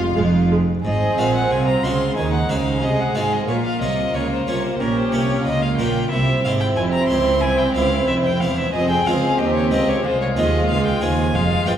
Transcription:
Already playing: G#3 C4 F4 F5
0.17 F1 F2 G#3
0.51 G#3
0.84 G#1 G#2 C4 G#4 C5 D#5
1.18 A#1 A#2 G#3 C4 F#4 F5
1.35 F#5
1.51 C2 C3 F4 G#4 G#5
1.68 A#5
1.84 C#2 C#3 G#3 C4 F#4 C6
2.16 D#2 D#3 G#3 D#4 G#5
2.34 F#5
2.49 C#2 C#3 G#3 C4 F#4 F5
2.82 C2 C3 G#3 F#4 G#4 D#5
3.00 F#5
3.15 G#1 G#2 G#3 C4 F#4 F5
3.33 D#5
3.48 A#1 A#2 A#3 F4 A#4 C#5
3.65 F5
3.81 C2 C3 C#4 F4 D#5
4.14 C#2 C#3 A#3 F4 C#5
4.32 C5
4.47 C2 C3 C#4 F4 C#5
4.64 C5
4.78 A#1 A#2 C#4 G4 A#4
4.98 C5
5.12 C2 C3 A#3 C#4 G4 C#5
5.45 C#2 C#3 A#3 F4 A#4 D#5
5.62 F5
5.77 A#1 A#2 A#3 C#4 G4 G5
6.11 C2 C3 C4 E4 G4 E5
6.45 G#1 G#2 C4 G4 F5
6.60 G5
6.76 F1 F2 G4 G#5
6.93 A#5
7.08 C#2 C4 G4 C6
7.41 C2 C5 G#5
7.58 G5
7.75 C#2 C4 G4 F5
8.07 F1 F2 E5
8.25 G5
8.40 E1 E2 C4 G4 F5
8.58 E5
8.72 F1 F2 C4 G#4 D#5
8.90 G5
9.06 C#2 G#3 C4 F4 F5
9.38 D#2 G4 A#4 D#5
9.56 C#5
9.71 C#2 G#3 C4 F4 D#5
9.89 C#5
10.02 C2 G#3 F4 G#4 C5
10.22 C#5
10.36 D#2 G#3 C4 F4 D#5
10.69 C#2 F5
10.86 G5
11.01 D#2 G#3 C4 F4 G#5
11.33 F1 F2 G#3 F4 G#4 F5
11.66 G1 G2 G#3 C4 F4 G5

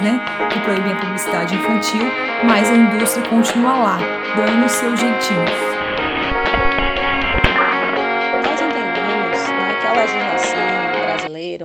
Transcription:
Already playing: D#2 D#3 G#3 A#3 D#4 G#4
0.02 closed hi-hat
0.27 D#2, kick, closed hi-hat
0.39 A#3 D#4 G#4
0.51 snare, clap, closed hi-hat
0.64 A#3 D#4 G4
0.76 D#2, kick, closed hi-hat
1.01 D#2, kick, closed hi-hat
1.26 D#2 A#3 D#4 G#4, closed hi-hat
1.51 D#2 D#4, snare
1.64 A#3 D#4 G#4, high tom
1.76 G1, mid tom
1.89 floor tom
2.00 G#1 G#2 G#3 C4 D#4 G#4 C5, kick, crash
2.25 A#3 C4 D#4 C5, closed hi-hat
2.38 G#1 C4 D#4 G#4
2.49 G#1 G#3 C4 D#4 C5, snare, clap, closed hi-hat
2.63 C4 D#4 G#4
2.75 G#1, kick, closed hi-hat
3.00 G#1 G#3 C4 D#4 A#4 C5, kick, closed hi-hat
3.25 G#1 F#3, kick, closed hi-hat
3.37 C4 D#4 G#4
3.49 G#1 G#3 C4 D#4 C5, snare, clap, closed hi-hat
3.62 C4 D#4 A#4
3.74 F#1 C4 D#4 C5, closed hi-hat
3.98 G#1 G#2 G#3 C4 D#4 G#4 C5, closed hi-hat
4.23 G#3 C4 D#4 C5, closed hi-hat
4.36 G#1 C4 D#4 G#4
4.48 G#1 G#3 C4 D#4 C5, snare, clap, closed hi-hat
4.61 C4 D#4 G#4, snare
4.73 G#1, kick, closed hi-hat
4.98 G#1 G#3 C4 D#4 F#4 C5, kick, closed hi-hat
5.23 G#1, kick, closed hi-hat
5.35 C4 D#4 G#4
5.47 G#1 G#3 C4 D#4 C5, snare, clap, closed hi-hat
5.60 C4 D#4 G#4
5.72 F1 C4 D#4 C5, closed hi-hat
5.97 F#1 F#3 A#3 C#4 D#4 F#4 A#4, kick, closed hi-hat
6.17 D#4
6.21 C#4 F#4 A#4, closed hi-hat
6.34 F#1 C#4 F#4 A#4
6.46 F#1 A#3 C#4 F#4 A#4, snare, clap, closed hi-hat
6.59 C#4 F#4 A#4
6.71 F#1 C#4 F#4 A#4, kick, closed hi-hat
6.96 F#1 F#3 A#3 C#4 F#4 A#4 C#5, kick, closed hi-hat
7.22 F#1 C4, kick, closed hi-hat
7.33 C#4 F#4 A#4
7.45 F#1 A#3 C#4 F#4 A#4, snare, clap, closed hi-hat
7.59 C#4 F#4 A#4
7.71 F1 C#4, closed hi-hat
7.95 F#1 F#3 A#3 C#4 F#4 G#4 A#4, closed hi-hat
8.20 C#4 F#4 A#4, closed hi-hat
8.33 F#1 C#4 F#4 A#4
8.45 F#1 A#3 C#4 F#4 A#4, snare, clap, closed hi-hat
8.58 C#4 F#4 A#4, snare
8.70 F#1, kick, closed hi-hat
8.95 F#1 F#3 A#3 C#4 F#4 G#4 A#4, kick, snare
9.08 snare
9.20 F#1
9.32 C#4 F#4 A#4, high tom
9.44 F#1 A#3 C#4 F#4 A#4, mid tom
9.57 C#4 F#4 A#4
9.69 F#1 C#4 F#4 A#4, floor tom
9.82 floor tom
9.94 G#1 G#2 G#3 C4 D#4 F#4 G#4 C5 F#5, kick, splash
10.19 A#3 C4 D#4 C5, closed hi-hat
10.31 G#1 C4 D#4 F#4
10.43 G#1 G#3 C4 D#4 C5, snare, clap, closed hi-hat
10.56 C4 D#4 G#4, snare
10.69 G#1, kick, closed hi-hat
10.93 G#1 G#3 C4 D#4 G#4 C5, kick, closed hi-hat
11.19 G#1 F#3, kick, closed hi-hat

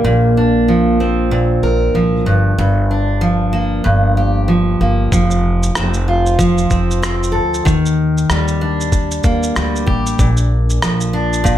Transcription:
Already playing: D#3 G3 A#3 D4 A#4
0.04 A#1 A#2
0.37 D4
0.68 F3
1.00 C4
1.31 A#2
1.63 A#1 A#4
1.94 C2 F3
2.26 G1 G2
2.58 G1 G2
2.91 D4
3.21 F3
3.53 A#3
3.84 G1 G2
4.17 G4
4.48 F3
4.81 G1 A#3
5.12 F1 F3, kick, shaker
5.31 shaker
5.63 shaker
5.75 F1 C4, cross-stick, shaker
5.94 shaker
6.08 F4
6.26 shaker
6.39 F3, kick, shaker
6.58 shaker
6.70 F1 C4, kick, shaker
6.91 shaker
7.02 C4, cross-stick, shaker
7.23 shaker
7.32 D2 A4
7.54 shaker
7.65 D#2 D#3, kick, shaker
7.86 shaker
8.18 shaker
8.30 D#2 G3, cross-stick, shaker
8.48 shaker
8.61 D4
8.81 shaker
8.92 kick, shaker
9.11 shaker
9.23 D#2 A#3, kick, shaker
9.43 shaker
9.56 D2 G3, cross-stick, shaker
9.76 shaker
9.86 A1 G4, kick
10.06 shaker
10.19 A#1 A#2, kick, shaker
10.37 shaker
10.70 shaker
10.82 A#1 F3, cross-stick, shaker
11.01 shaker
11.13 D4
11.33 shaker
11.44 A#2, kick, shaker

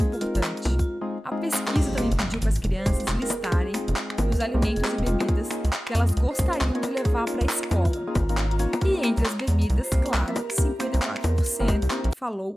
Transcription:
0.00 G#3 C4 D#4 F4 G#4
0.13 F4, cabasa
0.21 G#3 C4 D#4 F4 A#4, open hi-hat
0.35 G#1, closed hi-hat, cabasa
0.43 clap, cabasa
0.57 closed hi-hat, cabasa
0.65 C2 F4, open hi-hat, high bongo
0.79 F4, kick, closed hi-hat, cabasa
1.01 G#3 C4 D#4 F4 G#4
1.31 G#3 C4 D#4 F4 G#4
1.54 G#3 C4 D#4 F4 G#4, clap
1.68 G#3 C4 D#4 F4 A#4, clap
1.76 G#3 C4 D#4 F4 G4, kick, closed hi-hat, crash, impact, cabasa
1.90 G5
1.98 G#3 C4 D#4 F4 G4 D#5, finger snap, open hi-hat, cabasa
2.05 G#4
2.12 F1, closed hi-hat, cabasa
2.20 clap, cabasa
2.34 finger snap, closed hi-hat
2.42 G#1, open hi-hat, cabasa
2.56 closed hi-hat, cabasa
2.64 F1, closed hi-hat, cabasa
2.78 C5
2.86 F1 G#3 C4 D#4 F4 G4 C5, kick, open hi-hat, cabasa
3.00 closed hi-hat, cabasa
3.08 F1, clap, cabasa
3.22 G#3 C4 D#4 F4 A#4, closed hi-hat
3.30 A#4, open hi-hat, high bongo, cabasa
3.44 G#4, finger snap, closed hi-hat, cabasa
3.52 G#3 C4 D#4 F4 G4 G#4, kick, closed hi-hat, cabasa
3.74 G#3 C4 D#4 F4 G#4, finger snap, open hi-hat, cabasa
3.88 F1, closed hi-hat, cabasa
3.96 clap, cabasa
4.10 finger snap, closed hi-hat
4.18 G#1 A#4, open hi-hat, high bongo, cabasa
4.32 kick, closed hi-hat, cabasa
4.40 closed hi-hat, cabasa
4.54 C2 G#3 C4 D#4 F4 G4
4.62 G#4, kick, open hi-hat, high bongo, cabasa
4.76 F1 G#4, closed hi-hat, cabasa
4.84 G#3 C4 D#4 F4 G4, clap, open hi-hat, cabasa
4.98 D#1, closed hi-hat
5.06 F1 G#3 C4 D#4 F4 G4, open hi-hat, cabasa
5.20 G#3 C4 D#4 F4 G#4, finger snap, closed hi-hat, high bongo, cabasa
5.28 A#3 C#4 D#4 F4 G#4, kick, closed hi-hat, cabasa
5.36 C#5
5.51 A#3 C#4 D#4 F4 G#4, finger snap, open hi-hat, cabasa
5.62 C#2 A#5, closed hi-hat, cabasa
5.73 clap, cabasa
5.87 finger snap, closed hi-hat
5.95 F2, open hi-hat, cabasa
6.09 closed hi-hat, cabasa
6.17 C#2, closed hi-hat, cabasa
6.31 C5
6.39 C#2 A#3 C#4 D#4 F4 G#4 C5, kick, open hi-hat, cabasa
6.53 closed hi-hat, cabasa
6.61 C#2, clap, cabasa
6.75 A#3 C#4 D#4 F4 A#4 C#5, closed hi-hat
6.83 A#4, open hi-hat, high bongo, cabasa
6.97 G#4, finger snap, closed hi-hat, cabasa
7.05 A#3 C#4 D#4 F4 G#4, kick, closed hi-hat, cabasa
7.19 F4
7.27 A#3 C#4 D#4 F4 A#4, finger snap, open hi-hat, cabasa
7.41 C#2, closed hi-hat, cabasa
7.49 clap, cabasa
7.63 finger snap, closed hi-hat
7.71 F2 F4, open hi-hat, high bongo, cabasa
7.85 F4, kick, closed hi-hat, cabasa
7.93 F4, closed hi-hat, cabasa
8.07 A#3 C#4 D#4 F4 G#4
8.15 G#1, kick, open hi-hat, high bongo, cabasa
8.29 A#3 C#4 D#4 F4 A#4, closed hi-hat, cabasa
8.37 clap, open hi-hat, cabasa
8.51 F4, closed hi-hat
8.59 A#3 C#4 D#4 F4 C#5, open hi-hat, cabasa
8.73 finger snap, closed hi-hat, high bongo, cabasa
8.81 A#3 C4 E4 G4 A#4, kick, closed hi-hat, cabasa
8.98 C5
9.03 A#3 C4 E4 G4 A#4, finger snap, open hi-hat, cabasa
9.17 C2 E5, closed hi-hat, cabasa
9.26 clap, cabasa
9.39 finger snap, closed hi-hat
9.48 E2, open hi-hat, cabasa
9.62 closed hi-hat, cabasa
9.70 C2, closed hi-hat, cabasa
9.84 C5
9.92 C2 A#3 C4 E4 G4 A#4 C5, kick, open hi-hat, cabasa
10.06 closed hi-hat, cabasa
10.14 C2, clap, cabasa
10.28 A#3 C4 E4 G4 A#4 E5, closed hi-hat
10.36 A#4, open hi-hat, high bongo, cabasa
10.50 G4, finger snap, closed hi-hat, cabasa
10.58 A#3 C4 E4 G4 A#4, kick, closed hi-hat, cabasa
10.80 A#3 C4 E4 G4 C5, finger snap, open hi-hat, cabasa
10.94 C2, closed hi-hat, cabasa
11.02 clap, cabasa
11.16 finger snap, closed hi-hat
11.24 E2 A#4, open hi-hat, high bongo, cabasa
11.38 kick, closed hi-hat, cabasa
11.46 closed hi-hat, cabasa
11.60 G1 A#3 C4 E4 G4 A#4
11.68 G4, kick, open hi-hat, high bongo, cabasa
11.82 C2 G4, closed hi-hat, cabasa
11.90 A#3 C4 E4 G4 A#4, clap, open hi-hat, cabasa
12.04 A#1, closed hi-hat

